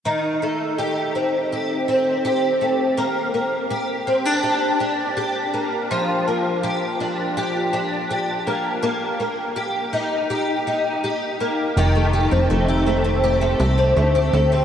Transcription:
X:1
M:4/4
L:1/16
Q:1/4=82
K:Fmix
V:1 name="Twelve-string acoustic guitar"
E,2 A,2 G2 C2 G2 C2 G2 A,2 | B,2 B,2 G2 C D G2 D2 G2 B,2 | F,2 B,2 G2 D2 G2 D2 G2 B,2 | B,2 B,2 G2 E2 G2 E2 G2 B,2 |
[E,G] A, G C A, G A, C G A, G C A, G A, C |]
V:2 name="Analog synth bass" clef=bass
z16 | z16 | z16 | z16 |
F,,,3 F,,, F,,,6 C,,2 D,,2 D,,2 |]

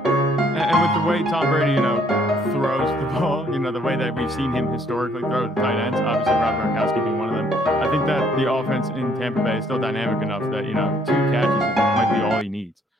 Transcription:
X:1
M:2/4
L:1/16
Q:"Swing 16ths" 1/4=87
K:Ab
V:1 name="Upright piano"
[FAd]2 f a [fac'] b2 a | [Adf] e d e [Adf] e2 d | [EGB]8- | [EGB]4 z4 |
[CEA]2 c e [ceg] f2 [GBe]- | [GBe]3 d [GBe] d2 [EAc]- | [EAc]8- | [EAc]6 z2 |
[DFA]2 d f [dfa] g2 f |]
V:2 name="Upright piano" clef=bass
D,2 [A,F]2 A,,2 [A,F]2 | D,2 [A,F]2 A,,2 [A,F]2 | E,,2 [E,G,E]2 B,,2 [E,G,E]2 | E,,2 [E,G,E]2 B,,2 [E,G,E]2 |
A,,2 [E,A,C]2 E,,2 [E,A,C]2 | B,,2 [E,G,D]2 E,,2 [E,G,D]2 | C,2 [E,A,E]2 C,2 [E,A,E]2 | C,2 [E,A,E]2 C,2 [E,A,E]2 |
D,2 [F,A,D]2 A,,2 [F,A,D]2 |]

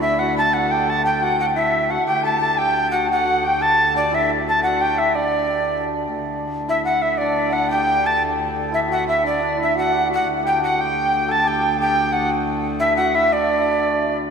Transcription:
X:1
M:6/8
L:1/16
Q:3/8=117
K:Dmix
V:1 name="Recorder"
e2 f2 a2 f2 g2 a2 | g2 f2 f2 e4 f2 | g2 a2 a2 g4 f2 | f4 g2 a4 d2 |
e2 z2 a2 f2 g2 e2 | d8 z4 | z6 e2 f2 e2 | d4 f2 g4 a2 |
z6 e2 f2 e2 | d4 e2 f4 f2 | z2 g2 f2 g6 | a2 g4 g4 f2 |
z6 e2 f2 e2 | d8- d2 z2 |]
V:2 name="Recorder"
e3- e/2 b/2 a2 f6 | g6 e4 f2 | g2 a4 g6 | f4 g2 a6 |
e2 z4 f2 g2 e2 | d8 z4 | z6 e2 f2 e2 | d2 e2 f2 g4 a2 |
z6 e4 e2 | d2 d2 e2 f4 f2 | z2 g2 f2 g6 | a2 g4 g4 f2 |
z6 e6 | d8- d2 z2 |]
V:3 name="Hammered dulcimer"
E2 F2 A2 F2 G2 A2 | G2 F2 F2 E4 F2 | G2 A2 A2 G4 F2 | F2 F2 G2 A4 D2 |
E2 z2 A2 F2 G2 E2 | D8 z4 | z6 E4 E2 | D6 G4 A2 |
z6 E2 F2 E2 | D2 D2 E2 F2 G2 F2 | z2 G2 F2 G6 | A2 G4 G4 F2 |
z6 E2 F2 E2 | D8- D2 z2 |]
V:4 name="Viola da gamba" clef=bass
D,,12- | D,,12 | D,,12- | D,,12- |
D,,12- | D,,12 | D,,12- | D,,12- |
D,,12- | D,,12 | D,,12- | D,,12- |
D,,12- | D,,12 |]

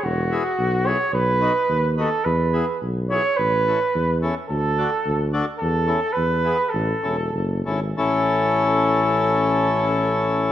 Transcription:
X:1
M:2/4
L:1/8
Q:1/4=106
K:A
V:1 name="Flugelhorn"
F3 c | B3 A | B2 z c | B3 z |
A3 z | A2 B2 | A3 z | A4- |
A4 |]
V:2 name="Accordion"
z [B,EG] z [B,EG] | z [B,^DF] z [B,DF] | z [B,EG] z [B,EG] | z [CEA] z [CEA] |
z [DFA] z [DFA] | z [CEA] z [B,EG] | z [CEA] z [CEA] | [CEA]4- |
[CEA]4 |]
V:3 name="Tuba" clef=bass
E,,,2 B,,,2 | B,,,2 ^D,,2 | E,,2 B,,,2 | A,,,2 E,,2 |
D,,2 D,,2 | E,,2 E,,2 | A,,, E,,, F,,, G,,, | A,,,4- |
A,,,4 |]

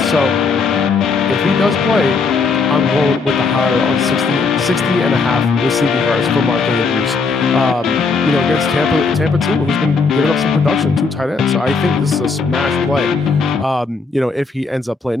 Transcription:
X:1
M:4/4
L:1/16
Q:1/4=106
K:Gm
V:1 name="Overdriven electric guitar" clef=bass
[G,,D,G,B,D] [G,B,D]3 [G,,D,G,B,D] [G,B,D]2 [G,B,D]2 [G,B,D] [D,G,B,D]2 [G,,D,G,B,D] [G,B,D] [D,G,B,D] [G,B,D] | [C,G,CE] [G,CE]3 [C,G,CE] [G,CE]2 [G,CE]2 [G,CE] [C,G,CE]2 [C,G,CE] [G,CE] [B,,D,F,B,D] [F,B,D] | [B,,D,F,B,D] [F,B,D]3 [B,,D,F,B,D] [F,B,D]2 [F,B,D]2 [F,B,D] [D,F,B,D]2 [B,,D,F,B,D] [F,B,D] [D,F,B,D] [F,B,D] | [C,G,C=E] [G,CE]3 [C,G,CE] [G,CE]2 [G,CE] [F,A,CF] [A,CF] [F,A,CF]2 [F,A,CF] [A,CF] [F,A,CF] [A,CF] |
[G,,D,] [G,,D,] [G,,D,] [G,,D,] [B,,F,] [G,,D,] [G,,D,] [C,G,] [D,A,D]2 [G,,D,] [G,,D,] [G,,D,] [G,,D,]2 z | [C,G,] z [G,,D,G,]2 [G,,D,] [G,,D,] [G,,D,] [G,,D,] [F,,C,F,]2 [G,,D,] [B,,F,] [G,,D,] [G,,D,] [G,,D,] [G,,D,] |]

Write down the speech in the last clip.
So if he does play, I'm going with the higher on 60, 60 and a half receiving yards for Mark Andrews. Um, you know, against Tampa Tampa team who's been giving up some production, two tight ends. So I think this is a smash play. Um, you know, if he ends up playing.